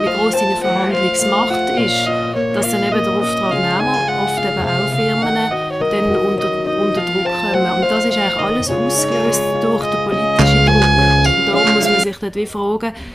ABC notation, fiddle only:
X:1
M:3/4
L:1/16
Q:1/4=104
K:Db
V:1 name="Fiddle"
f2 =a2 g2 f2 f2 g2 | f2 e2 d2 f2 e2 e2 | f2 a2 g2 f2 f2 f2 | g2 e3/2 d/2 e4 e2 e2 |
f2 =a2 g2 f2 f2 e2 | d8 e2 e2 | f2 a4 f2 f2 f2 |]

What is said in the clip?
wie groß deine Verhandlungsmacht ist, dass dann eben der Auftragnehmer, oft eben auch Firmen, dann unter, unter Druck kommen. Und das ist eigentlich alles ausgelöst durch den politischen Druck. Und darum muss man sich dort wie fragen,